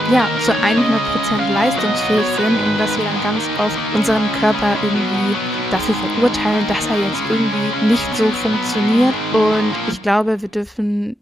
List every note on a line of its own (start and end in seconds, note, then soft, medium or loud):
0.00 0.17 G#2 medium
0.00 0.17 D#3 loud
0.00 0.17 G#3 loud
0.00 0.17 B4 medium
0.18 0.36 D#3 loud
0.18 0.37 A#3 loud
0.18 0.37 D#4 loud
0.18 0.47 A#4 loud
0.37 0.57 D#3 medium
0.37 0.57 A#3 medium
0.37 0.58 D#4 medium
0.50 0.79 C#5 loud
0.58 0.76 D#3 medium
0.58 0.77 A#3 medium
0.58 0.77 D#4 medium
0.76 0.96 C#3 loud
0.76 0.96 G#3 loud
0.76 0.97 C#4 loud
0.76 1.33 D#5 loud
0.97 1.16 C#3 medium
0.97 1.16 G#3 medium
0.97 1.17 C#4 medium
1.17 1.35 C#3 medium
1.17 1.36 G#3 loud
1.17 1.37 C#4 medium
1.37 1.54 C#3 loud
1.37 1.55 G#3 loud
1.37 1.56 C#4 loud
1.37 1.75 F5 loud
1.56 1.75 C#3 medium
1.56 1.76 G#3 loud
1.56 1.76 C#4 loud
1.75 1.95 B2 loud
1.75 1.96 F#3 loud
1.75 1.96 B3 loud
1.75 2.19 D#5 loud
1.96 2.15 B2 medium
1.96 2.16 F#3 medium
1.96 2.17 B3 medium
2.16 2.35 B2 loud
2.16 2.36 F#3 loud
2.16 2.36 B3 loud
2.16 2.38 C#5 medium
2.36 2.55 B2 loud
2.36 2.56 F#3 loud
2.36 2.56 B3 loud
2.36 2.93 B4 loud
2.55 2.75 G#2 loud
2.55 2.75 D#3 loud
2.55 2.76 G#3 loud
2.76 2.95 G#2 medium
2.76 2.95 D#3 medium
2.76 2.96 G#3 medium
2.96 3.14 G#2 loud
2.96 3.15 D#3 loud
2.96 3.15 G#3 loud
3.15 3.34 G#2 medium
3.15 3.35 D#3 medium
3.15 3.35 G#3 medium
3.36 3.55 D#3 loud
3.36 3.56 A#3 loud
3.36 3.57 D#4 loud
3.56 3.75 D#3 medium
3.56 3.76 A#3 medium
3.56 3.76 D#4 medium
3.76 3.95 D#3 medium
3.76 3.95 A#3 medium
3.76 3.95 D#4 medium
3.95 4.14 C#3 medium
3.95 4.15 G#3 loud
3.95 4.15 C#4 loud
4.15 4.33 C#3 medium
4.15 4.34 G#3 medium
4.15 4.34 C#4 medium
4.35 4.52 C#3 medium
4.35 4.53 G#3 medium
4.35 4.54 C#4 medium
4.54 4.73 C#3 medium
4.54 4.74 G#3 loud
4.54 4.75 C#4 loud
4.75 4.94 C#3 medium
4.75 4.94 G#3 medium
4.75 4.94 C#4 medium
4.94 5.13 B2 loud
4.94 5.14 F#3 loud
4.94 5.14 B3 loud
5.14 5.33 B2 medium
5.14 5.33 F#3 medium
5.14 5.34 B3 medium
5.34 5.52 B2 medium
5.34 5.53 F#3 medium
5.34 5.54 B3 medium
5.53 5.73 B2 medium
5.53 5.73 F#3 loud
5.53 5.73 B3 loud
5.74 5.92 G#2 medium
5.74 5.93 D#3 loud
5.74 5.93 G#3 loud
5.93 6.12 G#2 medium
5.93 6.13 D#3 medium
5.93 6.14 G#3 medium
6.14 6.32 G#2 loud
6.14 6.32 D#3 loud
6.14 6.33 G#3 loud
6.33 6.52 G#2 medium
6.33 6.52 D#3 medium
6.33 6.53 G#3 medium
6.53 6.72 D#3 loud
6.53 6.73 A#3 loud
6.53 6.73 D#4 loud
6.73 6.91 D#3 medium
6.73 6.92 A#3 medium
6.73 6.93 D#4 medium
6.92 7.12 D#3 medium
6.92 7.12 A#3 medium
6.92 7.12 D#4 loud
7.13 7.32 C#3 medium
7.13 7.32 G#3 medium
7.13 7.33 C#4 loud
7.33 7.50 C#3 medium
7.33 7.51 G#3 medium
7.33 7.52 C#4 medium
7.52 7.72 C#3 medium
7.52 7.72 G#3 medium
7.52 7.73 C#4 medium
7.73 7.92 C#3 loud
7.73 7.93 G#3 medium
7.73 7.93 C#4 loud
7.93 8.12 C#3 medium
7.93 8.12 G#3 medium
7.93 8.12 C#4 medium
8.12 8.32 B2 medium
8.12 8.32 F#3 medium
8.12 8.32 B3 loud
8.33 8.52 B2 medium
8.33 8.53 F#3 medium
8.33 8.54 B3 medium
8.53 8.72 B2 medium
8.53 8.73 F#3 medium
8.53 8.73 B3 medium
8.73 8.91 B2 medium
8.73 8.92 F#3 medium
8.73 8.92 B3 loud
8.92 9.11 G#2 medium
8.92 9.11 D#3 medium
8.92 9.12 G#3 medium
9.12 9.31 G#2 medium
9.12 9.32 D#3 medium
9.12 9.32 G#3 medium
9.32 9.50 G#2 medium
9.32 9.51 D#3 loud
9.32 9.52 G#3 loud
9.52 9.71 G#2 medium
9.52 9.71 D#3 medium
9.52 9.71 G#3 medium
9.71 9.88 A#2 medium
9.71 9.88 F3 loud
9.71 9.88 A#3 loud